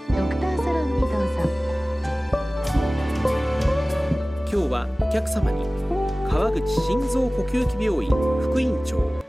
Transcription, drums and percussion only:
0.10 kick, closed hi-hat
0.55 closed hi-hat
0.98 kick, closed hi-hat
1.43 snare, closed hi-hat
1.87 closed hi-hat
2.31 kick, closed hi-hat
2.76 kick, closed hi-hat
3.20 closed hi-hat
3.65 kick, closed hi-hat
4.10 snare, closed hi-hat
4.54 closed hi-hat
4.97 kick, closed hi-hat
5.43 kick, closed hi-hat
5.87 closed hi-hat
6.31 kick, closed hi-hat
6.76 snare, closed hi-hat
7.21 closed hi-hat
7.65 kick, closed hi-hat
8.10 kick, closed hi-hat
8.55 closed hi-hat
8.99 kick, closed hi-hat

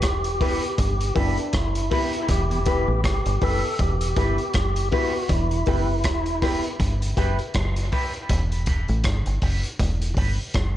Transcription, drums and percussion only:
0.02 kick, cross-stick, closed hi-hat
0.24 closed hi-hat
0.41 kick, open hi-hat
0.62 closed hi-hat
0.78 kick, closed hi-hat
1.00 closed hi-hat
1.16 kick, open hi-hat
1.37 closed hi-hat
1.53 kick, cross-stick, closed hi-hat
1.75 closed hi-hat
1.91 kick, open hi-hat
2.13 closed hi-hat
2.28 kick, closed hi-hat
2.51 closed hi-hat
2.66 kick, closed hi-hat
3.04 kick, cross-stick, closed hi-hat
3.26 closed hi-hat
3.41 kick, open hi-hat
3.79 kick, closed hi-hat
4.01 closed hi-hat
4.16 kick, closed hi-hat
4.38 closed hi-hat
4.53 kick, cross-stick, closed hi-hat
4.76 closed hi-hat
4.92 kick, open hi-hat
5.29 kick, closed hi-hat
5.51 closed hi-hat
5.66 kick, open hi-hat
6.04 kick, cross-stick, closed hi-hat
6.26 closed hi-hat
6.42 kick, cross-stick, open hi-hat
6.64 closed hi-hat
6.80 kick, closed hi-hat
7.02 closed hi-hat
7.17 kick, closed hi-hat
7.39 closed hi-hat
7.54 kick, cross-stick, closed hi-hat
7.76 closed hi-hat
7.92 kick, open hi-hat
8.13 closed hi-hat
8.29 kick, closed hi-hat
8.52 closed hi-hat
8.66 kick, closed hi-hat
8.88 closed hi-hat
9.04 kick, cross-stick, closed hi-hat
9.26 closed hi-hat
9.42 kick, open hi-hat
9.63 closed hi-hat
9.79 kick, closed hi-hat
10.01 closed hi-hat
10.17 kick, open hi-hat
10.54 kick, cross-stick, closed hi-hat

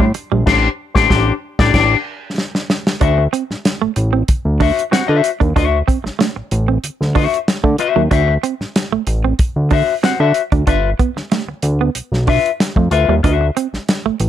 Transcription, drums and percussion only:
0.00 kick
0.14 closed hi-hat
0.47 kick, snare, crash
0.96 kick, snare
1.11 kick, snare
1.59 kick, snare
1.74 kick, snare, crash
2.38 snare
2.55 snare
2.70 snare
2.87 snare
3.01 kick, closed hi-hat
3.33 closed hi-hat
3.51 snare
3.65 snare, closed hi-hat
3.96 closed hi-hat
4.28 kick, closed hi-hat
4.60 kick, open hi-hat
4.79 closed hi-hat
4.93 snare, closed hi-hat
5.24 closed hi-hat
5.41 kick, closed hi-hat
5.56 kick, closed hi-hat
5.88 kick, closed hi-hat
6.06 snare
6.21 snare, closed hi-hat
6.51 closed hi-hat
6.84 closed hi-hat
7.02 snare
7.15 kick, open hi-hat
7.34 closed hi-hat
7.48 snare, closed hi-hat
7.64 kick
7.78 closed hi-hat
8.11 kick, closed hi-hat
8.44 closed hi-hat
8.61 snare
8.76 snare, closed hi-hat
9.07 closed hi-hat
9.39 kick, closed hi-hat
9.71 kick, open hi-hat
10.04 snare, closed hi-hat
10.34 closed hi-hat
10.52 kick, closed hi-hat
10.67 kick, closed hi-hat
10.99 kick, closed hi-hat
11.17 snare
11.32 snare, closed hi-hat
11.62 closed hi-hat
11.95 closed hi-hat
12.13 snare
12.27 kick, open hi-hat
12.46 closed hi-hat
12.60 snare, closed hi-hat
12.76 kick
12.91 closed hi-hat
13.24 kick, closed hi-hat
13.57 closed hi-hat
13.74 snare
13.89 snare, closed hi-hat
14.20 closed hi-hat

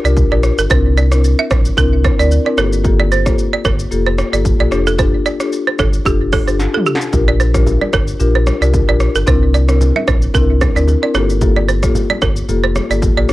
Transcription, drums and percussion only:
0.05 shaker
0.17 kick, shaker
0.43 cross-stick, shaker
0.58 shaker
0.70 kick, shaker
0.97 shaker
1.12 cross-stick, shaker
1.24 shaker
1.51 kick, cross-stick, shaker
1.65 shaker
1.77 kick, shaker
2.04 kick, cross-stick, shaker
2.20 shaker
2.31 shaker
2.58 cross-stick, shaker
2.73 shaker
2.85 kick, shaker
3.12 shaker
3.26 kick, cross-stick, shaker
3.38 shaker
3.65 kick, cross-stick, shaker
3.79 shaker
3.92 shaker
4.18 cross-stick, shaker
4.34 shaker
4.45 kick, shaker
4.72 cross-stick, shaker
4.87 shaker
4.99 kick, shaker
5.26 shaker
5.40 cross-stick, shaker
5.52 shaker
5.79 kick, cross-stick, shaker
5.93 shaker
6.05 kick, shaker
6.32 kick, cross-stick, open hi-hat, shaker
6.48 shaker
6.59 snare, shaker
6.77 mid tom
6.86 shaker
6.95 snare
7.01 shaker
7.13 kick, low conga, shaker
7.40 shaker
7.54 kick, cross-stick, low bongo, shaker
7.66 high bongo, low conga, shaker
7.82 low bongo
7.93 kick, cross-stick, low bongo, shaker
8.07 shaker
8.20 low conga, shaker
8.47 cross-stick, high bongo, low bongo, shaker
8.62 shaker
8.73 kick, high bongo, shaker
9.00 cross-stick, shaker
9.15 shaker
9.27 kick, low conga, shaker
9.54 shaker
9.69 cross-stick, low bongo, shaker
9.81 high bongo, low conga, shaker
9.96 low bongo
10.08 kick, cross-stick, low bongo, shaker
10.22 shaker
10.34 kick, low conga, shaker
10.61 kick, cross-stick, high bongo, low bongo, shaker
10.77 shaker
10.88 high bongo, shaker
11.14 cross-stick, shaker
11.30 shaker
11.41 kick, low conga, shaker
11.69 shaker
11.83 kick, cross-stick, low bongo, shaker
11.95 high bongo, low conga, shaker
12.10 low bongo
12.22 kick, cross-stick, low bongo, shaker
12.36 shaker
12.49 low conga, shaker
12.76 cross-stick, high bongo, low bongo, shaker
12.91 shaker
13.02 kick, high bongo, shaker
13.29 cross-stick, shaker

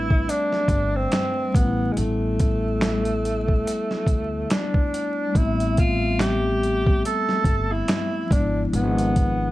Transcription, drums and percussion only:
0.10 kick
0.29 closed hi-hat
0.52 snare
0.68 kick, closed hi-hat
1.12 finger snap, snare, closed hi-hat
1.54 kick, closed hi-hat
1.97 closed hi-hat
2.39 kick, closed hi-hat
2.81 finger snap, snare, closed hi-hat
3.05 closed hi-hat
3.25 closed hi-hat
3.48 kick
3.67 closed hi-hat
3.91 snare
4.06 kick, closed hi-hat
4.50 finger snap, snare, closed hi-hat
4.74 kick
4.94 closed hi-hat
5.35 kick, closed hi-hat
5.60 closed hi-hat
5.77 kick, closed hi-hat
6.19 finger snap, snare, closed hi-hat
6.63 closed hi-hat
6.86 kick
7.05 closed hi-hat
7.29 snare
7.44 kick, closed hi-hat
7.88 finger snap, snare, closed hi-hat
8.31 kick, closed hi-hat
8.74 closed hi-hat
8.98 closed hi-hat
9.16 kick, closed hi-hat

